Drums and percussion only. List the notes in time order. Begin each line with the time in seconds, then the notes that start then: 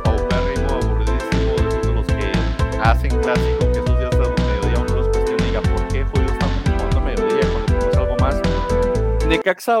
0.05 kick, closed hi-hat
0.18 closed hi-hat
0.31 snare, closed hi-hat
0.56 closed hi-hat
0.69 closed hi-hat
0.82 closed hi-hat
1.07 closed hi-hat
1.20 closed hi-hat
1.32 snare, closed hi-hat
1.58 kick, closed hi-hat
1.71 closed hi-hat
1.83 closed hi-hat
2.09 kick, closed hi-hat
2.21 closed hi-hat
2.34 snare, closed hi-hat
2.59 kick, closed hi-hat
2.72 closed hi-hat
2.85 kick, closed hi-hat
3.10 closed hi-hat
3.23 closed hi-hat
3.35 snare, closed hi-hat
3.61 kick, closed hi-hat
3.74 closed hi-hat
3.87 kick, closed hi-hat
4.12 kick, closed hi-hat
4.25 closed hi-hat
4.37 snare, closed hi-hat
4.63 closed hi-hat
4.76 closed hi-hat
4.88 closed hi-hat
5.14 closed hi-hat
5.27 closed hi-hat
5.39 snare, closed hi-hat
5.64 kick, closed hi-hat
5.77 closed hi-hat
5.90 closed hi-hat
6.16 kick, closed hi-hat
6.28 closed hi-hat
6.41 snare, closed hi-hat
6.66 kick, closed hi-hat
6.79 closed hi-hat
6.92 kick, closed hi-hat
7.17 closed hi-hat
7.30 closed hi-hat
7.42 snare, closed hi-hat
7.68 kick, closed hi-hat
7.81 closed hi-hat
7.93 kick, closed hi-hat
8.19 kick, closed hi-hat
8.31 closed hi-hat
8.44 snare, closed hi-hat
8.69 closed hi-hat
8.82 closed hi-hat
8.95 closed hi-hat
9.20 closed hi-hat
9.34 closed hi-hat